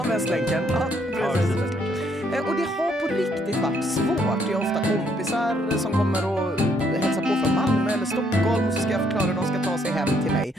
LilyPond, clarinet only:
\new Staff \with { instrumentName = "Clarinet" } { \time 4/4 \key c \major \tempo 4 = 138 c''8 c''4. b'4 a'4 | a'4 g'8 g'4 d''8 b'8. r16 | b8 c'8 c'8 g8 g8 a8 a8 f8~ | f2.~ f8 r8 |
c'8 c'4. b8 b8 a8 a8 | a4 b8 b4 g8 b8. r16 | }